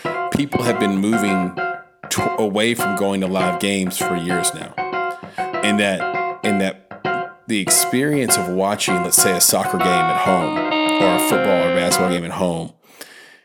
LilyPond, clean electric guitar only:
\new Staff \with { instrumentName = "Clean electric guitar" } { \time 4/4 \key f \phrygian \tempo 4 = 98 <ges' c'' f''>16 r8 <ges' c'' ges''>16 <ges' c'' f''>16 r8 <ges' c'' f''>16 <ges' c'' f''>16 r16 <ges' c'' f''>16 r8. <ges' c'' f''>16 r16 | r8 <ges' c'' f''>16 r8. <ges' c'' f''>16 r8. <ges' c'' f''>16 r16 <ges' c'' f''>16 r8 <ges' c'' ges''>16 | <ges' c'' f''>16 r8 <ges' c'' ges''>16 <ges' c'' f''>16 r8 <ges' c'' f''>16 <ges' c'' f''>16 r16 <ges' c'' f''>16 r8. <ges' c'' f''>16 r16 | r8 <ges' c'' f''>16 r8. <ges' c'' f''>16 r8. <ges' c'' f''>16 r16 <ges' c'' f''>16 r8 <ges' c'' ges''>16 |
<ges' c'' f''>16 r8 <ges' c'' f''>16 r16 <ges' c'' f''>16 r8 <ges' c'' f''>16 r16 <ges' c'' f''>16 r8. <ges' c'' f''>16 r16 | }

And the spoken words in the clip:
people have been moving t- away from going to live games for years now, and that in that the experience of watching, let's say, a soccer game at home or a football or basketball game at home